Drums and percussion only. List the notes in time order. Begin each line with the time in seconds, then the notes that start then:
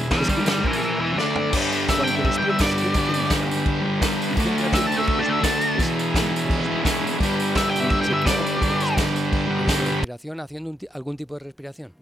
0.04 tambourine
0.11 kick, snare, tambourine, crash
0.22 tambourine
0.29 kick, tambourine
0.40 tambourine
0.46 snare, tambourine, crash
0.56 tambourine
0.64 kick
0.73 tambourine
1.18 snare
1.36 floor tom
1.53 kick, crash, tambourine
1.72 tambourine
1.88 kick, snare, tambourine, crash
2.07 tambourine
2.25 kick, crash
2.59 kick, snare, tambourine, crash
2.78 tambourine
2.94 kick, tambourine, crash
3.14 tambourine
3.30 kick, snare, tambourine, crash
3.51 tambourine
3.66 kick, crash
4.02 kick, snare, tambourine, crash
4.22 tambourine
4.37 kick, tambourine, crash
4.58 tambourine
4.73 kick, snare, tambourine, crash
4.92 tambourine
5.07 kick, crash
5.44 kick, snare, tambourine, crash
5.61 tambourine
5.79 kick, tambourine, crash
5.99 tambourine
6.15 kick, snare, tambourine, crash
6.36 tambourine
6.50 kick, crash
6.85 kick, snare, tambourine, crash
7.07 tambourine
7.20 kick, tambourine, crash
7.40 tambourine
7.55 kick, snare, tambourine, crash
7.76 tambourine
7.90 kick, crash
8.26 kick, snare, tambourine, crash
8.46 tambourine
8.62 kick, tambourine, crash
8.80 tambourine
8.97 kick, snare, tambourine, crash
9.16 tambourine
9.33 kick, crash
9.68 kick, snare, tambourine, crash
9.86 tambourine